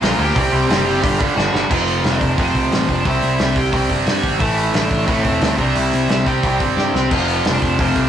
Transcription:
0.01 picked electric bass A#1, distorted electric guitar A#2 F3 A#3, lead electric guitar F4 F5, snare, open hi-hat
0.18 picked electric bass D2, distorted electric guitar A#2 F3 A#3, lead electric guitar G4 G5
0.35 picked electric bass C2, distorted electric guitar C3 G3 C4, kick, open hi-hat
0.53 picked electric bass C2, distorted electric guitar C3 G3 C4
0.70 picked electric bass F#1, distorted electric guitar C3 G3 C4, snare, open hi-hat
0.86 distorted electric guitar C3 G3 C4
1.03 picked electric bass G1, distorted electric guitar G2 D3 G3, kick, open hi-hat
1.19 distorted electric guitar G2 D3 G3, kick
1.36 picked electric bass G1, distorted electric guitar G2 D3 G3, lead electric guitar F#4 F#5, snare
1.53 picked electric bass G1, distorted electric guitar G2 D3 G3, snare
1.70 picked electric bass F1, distorted electric guitar F2 C3 F3, lead electric guitar F4 F5, kick, crash
1.88 open hi-hat
2.04 lead electric guitar D4 D5, snare, open hi-hat
2.21 picked electric bass F1, kick, open hi-hat
2.37 picked electric bass F1, distorted electric guitar F2 C3 F3, lead electric guitar C4 C5, kick, open hi-hat
2.55 picked electric bass C2, kick, open hi-hat
2.72 picked electric bass A1, snare, open hi-hat
2.77 lead electric guitar B4
2.88 picked electric bass F1, lead electric guitar D4 D5, kick, open hi-hat
3.05 picked electric bass C2, distorted electric guitar C3 G3 C4, lead electric guitar E4 E5, kick, open hi-hat
3.22 picked electric bass C2, open hi-hat
3.39 picked electric bass C2, lead electric guitar E4 E5, snare, open hi-hat
3.56 lead electric guitar G4 G5, kick, open hi-hat
3.73 picked electric bass C2, distorted electric guitar C3 G3 C4, kick, open hi-hat
3.90 picked electric bass G1, kick, open hi-hat
4.06 picked electric bass G2, lead electric guitar F#4 F#5, snare, open hi-hat
4.23 picked electric bass G#1, kick, open hi-hat
4.39 picked electric bass A1, distorted electric guitar A2 E3 A3, lead electric guitar E4 E5, kick, open hi-hat
4.57 open hi-hat
4.74 picked electric bass A1, lead electric guitar D4 D5, snare, open hi-hat
4.91 picked electric bass A1, kick, open hi-hat
5.07 picked electric bass A1, distorted electric guitar A2 E3 A3, lead electric guitar C4 C5, kick, open hi-hat
5.25 picked electric bass E1, kick, open hi-hat
5.41 picked electric bass D2, snare, open hi-hat
5.57 picked electric bass C2, distorted electric guitar C3 G3 C4, lead electric guitar D4 D5, kick, open hi-hat
5.75 picked electric bass C2, lead electric guitar E4 E5, open hi-hat
5.93 picked electric bass C2, open hi-hat
6.09 picked electric bass C2, lead electric guitar E4 E5, snare, open hi-hat
6.26 distorted electric guitar C3 G3 C4, lead electric guitar G4 G5, kick, open hi-hat
6.43 picked electric bass C2, kick, open hi-hat
6.60 picked electric bass G1, kick, open hi-hat
6.77 picked electric bass G2, lead electric guitar G4 G5, snare
6.94 picked electric bass C2, snare
7.11 picked electric bass F1, distorted electric guitar F2 C3 F3, lead electric guitar F4 F5, kick, crash
7.28 open hi-hat
7.45 picked electric bass F1, lead electric guitar D4 D5, snare, open hi-hat
7.62 picked electric bass F1, kick, open hi-hat
7.79 picked electric bass F1, distorted electric guitar F2 C3 F3, lead electric guitar C4 C5, kick, open hi-hat
7.96 picked electric bass C2, kick, open hi-hat

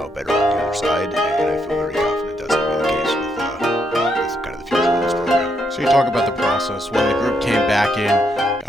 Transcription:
Already playing: ukulele D#4 G4 A#4 D5
0.28 bassoon G#2, ukulele D#4 G#4 A#4 D#5, resonator guitar played with a steel bar G#4 F5
0.58 ukulele D#4 G#4 D#5
0.82 ukulele D#4 G#4 A#4 D#5, resonator guitar played with a steel bar G#4 D#5
1.14 ukulele D#4 G#4 D#5, resonator guitar played with a steel bar G#4 F5
1.37 bassoon D#3, ukulele D#4 G#4 A#4 D#5
1.69 bassoon D#3, ukulele D#4 G#4 D#5
1.93 ukulele D#4 G#4 A#4 D#5, resonator guitar played with a steel bar D#5
1.97 resonator guitar played with a steel bar G#4
2.49 bassoon D#2, ukulele D#4 F4 G4 A#4, resonator guitar played with a steel bar G4 D#5
2.80 ukulele D#4 F4 A#4, resonator guitar played with a steel bar C#5
2.84 resonator guitar played with a steel bar F4
3.04 ukulele D#4 F4 G4 A#4
3.08 resonator guitar played with a steel bar D#4 C5
3.36 resonator guitar played with a steel bar C#4 A#4, ukulele D#4 F4 A#4
3.59 bassoon A#2, ukulele D#4 F4 G4 A#4
3.63 resonator guitar played with a steel bar G4 D#5
3.91 bassoon A#2, ukulele D#4 F4 A#4, resonator guitar played with a steel bar A#4
3.95 resonator guitar played with a steel bar G5
4.15 ukulele D#4 F4 G4 A#4
4.71 bassoon F2, ukulele C4 F4 G#4 C5, resonator guitar played with a steel bar G#4 F5
5.02 ukulele C4 F4 C5
5.27 ukulele C4 F4 G#4 C5, resonator guitar played with a steel bar G#4
5.31 resonator guitar played with a steel bar D#5
5.58 ukulele C4 F4 C5
5.81 bassoon C3, ukulele C4 F4 G#4 C5
5.86 resonator guitar played with a steel bar G#4 F5
6.13 bassoon C3, ukulele C4 F4 C5
6.18 resonator guitar played with a steel bar G#4 F5
6.38 ukulele C4 F4 G#4 C5
6.42 resonator guitar played with a steel bar G#4 D#5
6.93 bassoon C#2, ukulele C#4 F4 G#4 C5
6.98 resonator guitar played with a steel bar F4 C#5
7.25 ukulele C#4 F4 C5
7.49 ukulele C#4 F4 G#4 C5
7.54 resonator guitar played with a steel bar F4 C5
7.80 ukulele C#4 F4 C5, resonator guitar played with a steel bar G4
7.84 resonator guitar played with a steel bar D#5
8.05 bassoon G#2, ukulele C#4 F4 G#4 C5, resonator guitar played with a steel bar G#4 F5
8.36 bassoon G#2, ukulele C#4 F4 C5, resonator guitar played with a steel bar C5 G#5

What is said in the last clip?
out better on the other side, and I feel very confident that's going to be the case with. Uh, with kind of the future of this program. So you talk about the process when the group came back in you